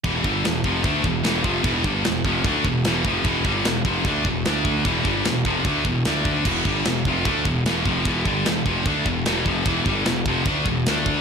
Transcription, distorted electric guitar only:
X:1
M:4/4
L:1/8
Q:1/4=150
K:Em
V:1 name="Distorted electric guitar" clef=bass
[E,,B,,E,] [G,,D,G,] [E,,B,,] [=F,,C,=F,] [D,A,D] [E,,B,,] [E,,B,,E,] [F,,C,F,] | [E,,B,,E,] [G,,D,G,] [E,,B,,] [=F,,C,=F,] [D,A,D] [E,,B,,] [E,,B,,E,] [F,,C,F,] | [E,,B,,E,] [G,,D,G,] [E,,B,,] [=F,,C,=F,] [D,A,D] [E,,B,,] [D,A,D]2 | [E,,B,,E,] [G,,D,G,] [E,,B,,] [=F,,C,=F,] [D,A,D] [E,,B,,] [D,A,D]2 |
[E,,B,,E,] [G,,D,G,] [E,,B,,] [=F,,C,=F,] [D,A,D] [E,,B,,] [E,,B,,E,] [F,,C,F,] | [E,,B,,E,] [G,,D,G,] [E,,B,,] [=F,,C,=F,] [D,A,D] [E,,B,,] [E,,B,,E,] [F,,C,F,] | [E,,B,,E,] [G,,D,G,] [E,,B,,] [=F,,C,=F,] [D,A,D] [E,,B,,] [D,A,D]2 |]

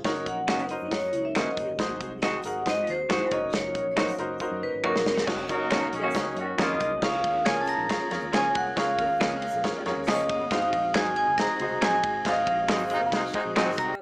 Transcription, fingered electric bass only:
X:1
M:4/4
L:1/16
Q:1/4=138
K:Db
V:1 name="Fingered electric bass" clef=bass
G,,,2 B,,,2 G,,,3 G,, G,,2 D,,2 G,,, z G,,, =G,,, | A,,,2 C,,4 A,,,2 A,,2 E,,2 G,, z G,,, F,,, | G,,,2 B,,,4 G,,,2 z G,, G,,, A,,,2 B,,, F,,,2 | G,,,6 B,,,2 D,,2 G,,2 F,,2 C,,2 |
D,,2 E,,2 D,,3 B,,,2 z F,, E,, D,,2 C,,2 | D,,2 E,,2 D,,3 B,,,2 z F,, E,, D,,2 =G,,,2 | A,,,2 B,,,2 A,,,3 G,,,2 z D,, C,, B,,,2 A,,,2 | A,,,2 B,,,2 A,,,3 F,,, C,,2 z B,,,2 A,,, C,,2 |]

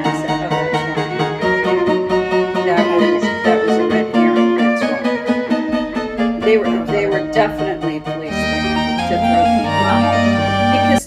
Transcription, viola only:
X:1
M:6/8
L:1/16
Q:3/8=88
K:Ebm
V:1 name="Viola" clef=bass
E,2 E,2 E,2 E,2 E,2 E,2 | G,2 G,2 G,2 G,2 G,2 G,2 | A,2 A,2 A,2 =A,2 A,2 A,2 | B,2 B,2 B,2 C2 C2 C2 |
=B,2 B,2 B,2 _B,2 B,2 B,2 | E,2 E,2 E,2 E,2 E,2 E,2 | [K:Eb] G, B, E G E B, F, A, B, D B, A, | E, G, B, E B, G, E, G, B, E B, G, |]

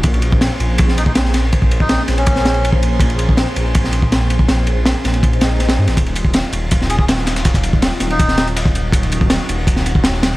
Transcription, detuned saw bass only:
X:1
M:4/4
L:1/16
Q:1/4=162
K:Ebm
V:1 name="Detuned saw bass" clef=bass
B,,,4- B,,, z B,,,8- B,,,2 | B,,,4- B,,, z B,,,8- B,,,2 | B,,,4- B,,, z B,,,8- B,,,2 | B,,,4- B,,, z B,,,8 =G,, B,,, |
E,,,4- E,,, z E,,,8- E,,,2 | E,,,4- E,,, z E,,,8- E,,,2 | E,,,4- E,,, z E,,,8- E,,,2 |]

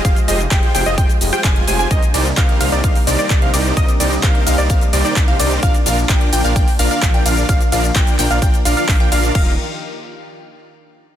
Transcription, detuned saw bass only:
X:1
M:4/4
L:1/16
Q:1/4=129
K:Eb
V:1 name="Detuned saw bass" clef=bass
F,,, z F,,,2 F,,, z F,,, F,,, F,,, z F,,, z F,,,2 F,,,2 | C,, z C,,2 C,, z C,, C,, C,, z C,, z C,,2 C,,2 | C,, z C,,2 C,, z C,, C,, C,, z C,, z C,,2 C,,2 | B,,, z B,,,2 B,,, z B,,, B,,, B,,, z B,,, z B,,,2 B,,,2 |
B,,, z B,,,2 B,,, z B,,, B,,, B,,, z B,,, z B,,,2 B,,,2 | E,,,2 z12 z2 |]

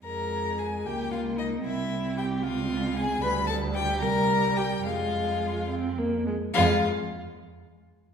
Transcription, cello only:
X:1
M:6/8
L:1/8
Q:3/8=73
K:Fm
V:1 name="Cello" clef=bass
F,,3 D,,3 | C,,3 D,,3 | =D,,3 C,,3 | F,,4- F,, z |
F,, z4 z |]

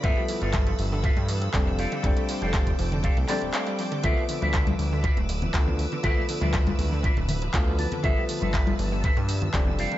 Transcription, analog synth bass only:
X:1
M:4/4
L:1/16
Q:1/4=120
K:Gmix
V:1 name="Analog synth bass" clef=bass
G,,, z2 G,,,3 G,,,3 G,,3 F,,,3 z | F,,, z2 F,,,3 F,,,3 C,, z D,,, z4 | D,, z2 D,,3 D,,3 D,,,3 D,,3 z | D,, z2 D,,3 D,,3 D,,,3 D,,3 z |
G,,, z2 G,,,3 G,,,3 G,,3 F,,,3 z |]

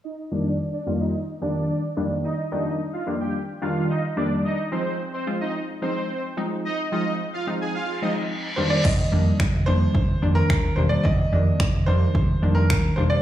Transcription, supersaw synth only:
X:1
M:4/4
L:1/16
Q:1/4=109
K:Eb
V:1 name="Supersaw synth"
[Ee]2 [Dd]2 z [Dd] z [Ee] z2 [Dd]3 z3 | [Ee]2 [Ee]2 z [Ff] z [Gg] z2 [Ff]2 [Ee] z [Dd] z | [Ee]2 [Cc]2 z [Cc] z [Ee] z2 [Cc]3 z3 | [Ee]2 [Ee]2 z [Ff] z [Aa] [Ff]2 [Ee] z4 z |
z16 | z16 |]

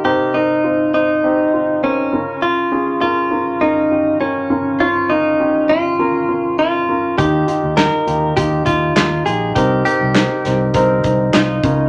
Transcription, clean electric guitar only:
X:1
M:4/4
L:1/8
Q:1/4=101
K:Cphr
V:1 name="Clean electric guitar"
G E2 E3 D2 | F2 F2 E2 D2 | F E2 F3 F2 | G2 B2 G F F A |
G G4- G E2 |]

